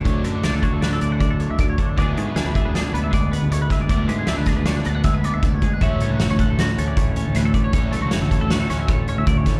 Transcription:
<<
  \new Staff \with { instrumentName = "Clean electric guitar" } { \time 5/4 \key e \mixolydian \tempo 4 = 156 cis''8 a'16 fis'16 d''16 a'16 cis''16 a'16 b'16 a'16 d''16 fis''16 d''16 a'16 cis''16 e''16 d''16 cis''8 a'16 | d''8 cis''16 b'16 gis'16 b'16 e''16 b'16 gis'8 b'16 e''16 d''8 b'8 cis''16 b'16 e''16 d''16 | d''8 b'16 gis'16 e''16 b'16 d''16 b'16 cis''16 b'16 d''16 fis''16 e''16 b'16 d''16 e''16 d''16 cis''8 b'16 | e''8 cis''16 b'16 a'16 cis''16 fis''16 a'16 fis'8 a'16 d''16 cis''8 a'8 b'16 a'16 d''16 cis''16 |
cis''8 a'16 fis'16 cis''16 a'16 cis''16 a'16 b'16 a'16 cis''16 e''16 cis''16 a'16 cis''16 e''16 d''16 cis''8 a'16 | }
  \new Staff \with { instrumentName = "Clean electric guitar" } { \time 5/4 \key e \mixolydian << { r4 d'8 fis'8 d'2. | <gis b d' gis'>4 d'8 gis'8 d'8 b4 b4. | r4 d'8 gis'8 d'8 b4 b4. | <a, cis' fis'>4 fis'8 a'8 fis'8 cis'4 cis'4. |
r4 fis'8 a'8 fis'8 cis'4 cis'4. | } \\ { <d, d>8 d2~ d8 d4 d,8 d8 | d,8 gis2~ gis8 gis4 d,8 gis8 | d,8 gis2~ gis8 gis4 d,8 gis8 | d,8 a,2~ a,8 a,4 d,8 a,8 |
d,8 a,2~ a,8 a,4 d,8 a,8 | } >> }
  \new Staff \with { instrumentName = "Overdriven electric guitar" } { \time 5/4 \key e \mixolydian <d fis a d'>1~ <d fis a d'>4 | <d gis b e'>1~ <d gis b e'>4 | <d gis b e'>1~ <d gis b e'>4 | <a, e a cis' e'>1~ <a, e a cis' e'>4 |
<a, e a cis' e'>1~ <a, e a cis' e'>4 | }
  \new Staff \with { instrumentName = "Fingered electric bass" } { \clef bass \time 5/4 \key e \mixolydian d,8 fis,8 cis,16 d,8 d,8. d,4~ d,16 d,16 d,8 r8 | d,8 gis,8 d,16 d,8 d,8. d,4~ d,16 d,16 d,8 r8 | d,8 gis,8 d,16 d,8 d,8. d,4~ d,16 d,16 d,8 r8 | d,8 cis,8 fis,,16 d,8 d,8. d,4~ d,16 d,16 d,8 r8 |
d,8 cis,8 fis,,16 d,8 d,8. d,4~ d,16 d,16 d,8 r8 | }
  \new DrumStaff \with { instrumentName = "Drums" } \drummode { \time 5/4 <hh bd>8 hh8 <hh sn>8 <hh bd>8 <hh sn>8 hh8 <hh bd>8 hh8 <hh bd>8 <hh bd>8 | <hh bd>8 hh8 <hh sn>8 <hh bd>8 <hh sn>8 hh8 <hh bd>8 hh8 hh8 <hh bd sn>8 | <hh bd>8 hh8 <hh sn>8 <hh bd sn>8 <hh sn>8 hh8 <hh bd sn>8 hh8 <hh bd>8 <hh bd>8 | <hh bd>8 hh8 <hh sn>8 <hh bd>8 <hh sn>8 hh8 <hh bd>8 hh8 <hh sn>8 <hh bd>8 |
<hh bd>8 hh8 <hh sn>8 <hh bd>8 <hh sn>8 <hh sn>8 <hh bd>8 hh8 <hh bd>8 <hh bd sn>8 | }
>>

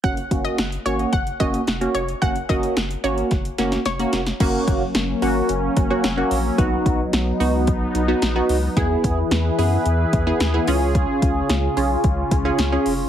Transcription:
<<
  \new Staff \with { instrumentName = "Synth pluck" } { \time 4/4 \key fis \major \tempo 4 = 110 fis''16 r8 dis''16 r8 cis''8 fis''8 dis''16 r8. cis''16 r16 | fis''8 dis''8 r8 cis''4 r8 cis''8. r16 | r1 | r1 |
r1 | r1 | }
  \new Staff \with { instrumentName = "Analog polysynth" } { \time 4/4 \key fis \major <ais cis' fis'>16 r16 <ais cis' fis'>8 r8 <ais cis' fis'>8 r8 <ais cis' fis'>8 r16 <ais cis' fis'>8 r16 | <ais cis' fis'>16 r16 <ais cis' fis'>8 r8 <ais cis' fis'>8 r8 <ais cis' fis'>8 r16 <ais cis' fis'>8 r16 | <ais cis' fis'>8. r8. <ais cis' fis'>8 r8 <cis' fis'>16 <ais cis' fis'>16 r16 <ais cis' fis'>8 r16 | <b dis' fis'>8. r8. <b dis' fis'>8 r8 <dis' fis'>16 <b dis' fis'>16 r16 <b dis' fis'>8 r16 |
<b e' gis'>8. r8. <b e' gis'>8 r8 <e' gis'>16 <b e' gis'>16 r16 <b e' gis'>16 <cis' eis' gis'>8~ | <cis' eis' gis'>4 r8 <cis' eis' gis'>8 r8 <eis' gis'>16 <cis' eis' gis'>16 r16 <cis' eis' gis'>8 r16 | }
  \new Staff \with { instrumentName = "Analog synth pad" } { \time 4/4 \key fis \major << { r1 | r1 | <ais cis'>1 | <b dis'>1 |
<e gis' b'>2.~ <e gis' b'>8 <cis eis'>8~ | <cis eis'>1 | } \\ { r1 | r1 | fis1~ | fis1 |
e'2.~ e'8 cis'8~ | cis'1 | } >> }
  \new Staff \with { instrumentName = "Analog synth bass" } { \clef bass \time 4/4 \key fis \major fis,,8 fis,,8 fis,,8 gis,,8 fis,,8 fis,,8 eis,,8 eis,,8 | fis,,8 fis,,8 fis,,8 gis,,8 fis,,8 fis,,8 eis,,8 eis,,8 | fis,,8 fis,,8 fis,,8 gis,,8 fis,,8 fis,,8 eis,,8 ais,,8 | b,,8 b,,8 b,,8 cis,8 b,,8 b,,8 ais,,8 cis,8 |
e,8 e,8 e,8 fis,8 e,8 e,8 dis,8 cis,8~ | cis,8 cis,8 cis,8 b,,8 cis,8 cis,8 cis,8 eis,,8 | }
  \new DrumStaff \with { instrumentName = "Drums" } \drummode { \time 4/4 <hh bd>16 hh16 <hh bd>16 hh16 <hh sn>16 hh16 hh16 hh16 <hh bd>16 hh16 <hh bd>16 hh16 <hh sn>16 hh16 hh16 hh16 | <hh bd>16 hh16 <hh bd>16 hh16 <hh sn>16 hh16 hh16 hh16 <hh bd sn>16 hh16 <hh sn>16 <hh sn>16 <hh sn>16 hh16 <hh sn>16 <hh sn>16 | <cymc hh bd>8 <hh bd>8 <hh sn>8 hho8 hh8 <hh bd>8 <hh sn>8 hho8 | <hh bd>8 <hh bd>8 <hh sn>8 hho8 <hh bd>8 hh8 <hh sn>8 hho8 |
<hh bd>8 <hh bd>8 <hh sn>8 hho8 hh8 <hh bd>8 <hh sn>8 hho8 | <hh bd>8 <hh bd>8 <hh sn>8 hho8 <hh bd>8 <hh bd>8 <hh sn>8 hho8 | }
>>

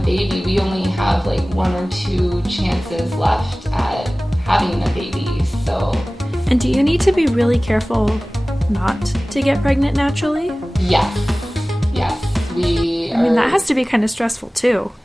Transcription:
<<
  \new Staff \with { instrumentName = "Synth arpeggio sound" } { \time 4/4 \key cis \mixolydian \tempo 4 = 112 eis16 gis16 cis'16 eis'16 eis16 gis16 cis'16 eis'16 eis16 gis16 cis'16 gis16 cis'16 cis'16 gis'16 cis'16 | gis16 ais16 b16 dis'16 gis16 ais16 b16 dis'16 gis16 ais16 b16 dis'16 gis16 ais16 b16 dis'16 | eis16 ais16 cis'16 eis'16 eis16 ais16 cis'16 eis'16 eis16 ais16 cis'16 eis'16 eis16 ais16 cis'16 eis'16 | fis16 gis16 ais16 cis'16 fis16 gis16 ais16 cis'16 fis16 gis16 ais16 cis'16 fis16 gis16 ais16 cis'16 |
eis16 gis16 cis'16 eis'16 eis16 gis16 cis'16 eis'16 eis16 gis16 cis'16 gis16 eis'16 eis''16 cis'16 eis16 | gis16 b16 dis'16 gis'16 gis16 b16 dis'16 gis'16 gis16 b16 dis'16 gis'16 gis16 b16 dis'16 gis'16 | }
  \new Staff \with { instrumentName = "Picked electric bass" } { \clef bass \time 4/4 \key cis \mixolydian r16 gis,,16 r16 gis,,16 r8 gis,16 gis,,16 r16 gis,,16 r16 dis,16 r8 gis,16 gis,,16 | r16 gis,,16 r16 gis,,16 r8 gis,16 gis,16 r16 fis,,16 r16 gis,,16 r8 gis,,16 gis,,16 | r16 gis,,16 r16 gis,,16 r8 gis,16 gis,,16 r16 gis,,16 r16 gis,,16 r8 gis,16 dis,16 | r16 gis,,16 r16 gis,,16 r8 gis,16 gis,16 r16 fis,,16 r16 gis,,16 r8 gis,,16 gis,,16 |
r16 gis,,16 r16 gis,,16 r8 gis,16 gis,,16 r16 gis,,16 r16 gis,16 r4 | r16 gis,,16 r16 gis,,16 r8 gis,16 gis,16 r16 fis,,16 r16 gis,,16 r8 gis,,16 gis,,16 | }
  \new DrumStaff \with { instrumentName = "Drums" } \drummode { \time 4/4 <hh bd>16 hh16 <hh sn>16 hh16 <hh bd sn>16 hh16 hh16 hh16 <hh bd>16 hh16 <hh bd>16 hh16 <hh bd sn>16 hh16 hh16 hh16 | <hh bd>16 hh16 <cgho hh>16 hh16 <hh bd sn>16 hh16 hh16 hh16 <hh bd>16 hh16 hh16 hh16 <hh bd sn>16 hh16 hh16 hh16 | <hh bd>16 hh16 <cgho hh sn>16 hh16 <hh bd sn>16 hh16 hh16 hh16 <hh bd>16 hh16 <hh bd>16 hh16 <hh bd sn>16 hh16 hh16 hh16 | <hh bd>16 hh16 <cgho hh>16 hh16 <hh bd sn>16 hh16 hh16 hh16 <hh bd>16 hh16 hh16 hh16 <hh bd sn>16 hh16 hh16 hh16 |
<hh bd>16 hh16 <cgho hh sn>16 hh16 <hh bd sn>16 hh16 hh16 <cgho hh>16 <hh bd>16 hh16 <hh bd>16 hh16 r4 | <cymc hh bd tamb>16 <hh tamb>16 <hc cgho hho>16 <hh tamb>16 <hc hh bd sn tamb>16 <hh tamb>16 hho16 <hh tamb>16 <hh bd tamb>16 <hh tamb>16 hho16 <hh tamb>16 <hc hh bd sn tamb>16 <hh tamb>16 hho16 <hh tamb>16 | }
>>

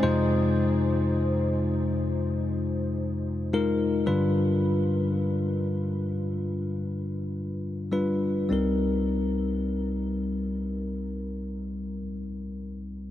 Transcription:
<<
  \new Staff \with { instrumentName = "Tine electric piano" } { \time 4/4 \key c \minor \tempo 4 = 54 <aes ees' f' c''>2 r4. <aes ees' f' bes'>8 | <g d' f' b'>2 r4. <g d' f' b'>8 | <g c' ees' bes'>1 | }
  \new Staff \with { instrumentName = "Tine electric piano" } { \clef bass \time 4/4 \key c \minor <f, c>1 | <g, d>1 | c,1 | }
>>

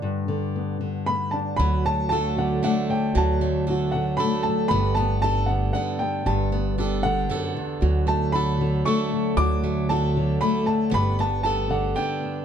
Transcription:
<<
  \new Staff \with { instrumentName = "Upright piano" } { \time 3/4 \key d \major \tempo 4 = 116 r2 b''8 a''8 | b''8 a''8 a''8 fis''8 fis''8 g''8 | a''4 r8 fis''8 b''8 a''8 | b''8 a''8 a''8 fis''8 fis''8 g''8 |
a''4 r8 fis''4 r8 | r8 a''8 b''4 cis'''4 | d'''4 a''4 b''8 a''8 | b''8 a''8 a''8 fis''8 g''4 | }
  \new Staff \with { instrumentName = "Steel-string acoustic guitar" } { \time 3/4 \key d \major r2. | fis8 a8 <a d' a'>4 <a d' a'>4 | fis8 a8 <a d' a'>4 <a d' a'>4 | b8 b8 <b d' a'>4 <b d' a'>4 |
b8 b8 <b d' a'>4 <b d' a'>4 | fis8 a8 <a d' a'>4 <a d' a'>4 | fis8 a8 <a d' a'>4 <a d' a'>4 | b8 b8 <b d' a'>4 <b d' a'>4 | }
  \new Staff \with { instrumentName = "Nylon-string guitar" } { \clef bass \time 3/4 \key d \major << { r4 b4 b8 d'8 | fis'8 fis8 fis'8 fis8 a8 fis8 | fis'8 fis8 fis'8 fis8 a8 fis8 | g'8 b8 g'8 b8 d'8 b8 |
g'8 b8 g'8 b4. | fis'8 fis8 fis'8 fis8 a8 fis8 | fis'8 fis8 fis'8 fis8 a8 fis8 | g'8 b8 g'8 b8 d'8 b8 | } \\ { <g, d>8 d4 d4. | d,4. d4. | d,4. d4. | g,4. d4. |
g,4. d8 fis,8 e,8 | d,4. d4. | d,4. d4. | g,4. d4. | } >> }
  \new Staff \with { instrumentName = "Upright bass" } { \clef bass \time 3/4 \key d \major r2. | d,2 r4 | d,2 r4 | g,,2 r4 |
g,,2 r4 | d,2 r4 | d,2 r4 | g,,2 r4 | }
>>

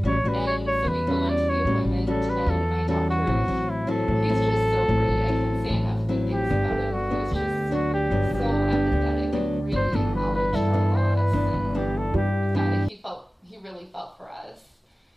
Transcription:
<<
  \new Staff \with { instrumentName = "Flugelhorn" } { \time 4/4 \key g \major \tempo 4 = 149 cis''8 b'8 cis''8 cis''8 b'4 d''8 cis''8~ | cis''8 r8 a'8 b'8 a'4 a'8 fis'8~ | fis'4 e'8 a'2~ a'8~ | a'2. r8 g'8~ |
g'4 fis'4 g'4 fis'8 g'8~ | g'8 g'2. r8 | c''8 a'8 b'8 b'8 a'4 c''8 b'8~ | b'4 g'8 a'8 g'4 g'8. r16 | }
  \new Staff \with { instrumentName = "Grand piano" } { \time 4/4 \key g \major r1 | r1 | r1 | r1 |
r8 a'2. r8 | r4 d'2. | r2 e'2~ | e'4 r4 g'2 | }
  \new Staff \with { instrumentName = "Nylon-string guitar" } { \time 4/4 \key g \major << { <g cis' fis'>8 <g cis' fis'>2 <g cis' fis'>4. | <g cis' fis'>4 <g cis' fis'>4. r8 <g cis' fis'>4 | <fis c' e'>8 <fis c' e'>4 <fis c' e'>4 <fis c' e'>4. | <fis c' e'>4 <fis c' e'>2 <fis c' e'>4 |
<b d'>4 r8 <b d'>4. <fis b d'>4 | <fis b d'>4 r8 <b d'>4. <fis b d'>8 r8 | <e b d'>8 <e b d'>2 <e b d'>4. | <e b d'>4 <e b d'>4. r8 <e b d'>4 | } \\ { a,2 e2 | a,2 e2 | a,2 a,2 | a,2 a,2 |
g,2 d2 | g,2 d2 | g,2 g,2 | g,2 g,2 | } >> }
  \new Staff \with { instrumentName = "Upright bass" } { \clef bass \time 4/4 \key g \major a,,8 a,,4. e,2 | a,,8 a,,4. e,2 | a,,8 a,,4. a,,2 | a,,8 a,,4. a,,2 |
g,,8 g,,4. d,2 | g,,8 g,,4. d,2 | g,,8 g,,4. g,2 | g,,8 g,,4. g,2 | }
>>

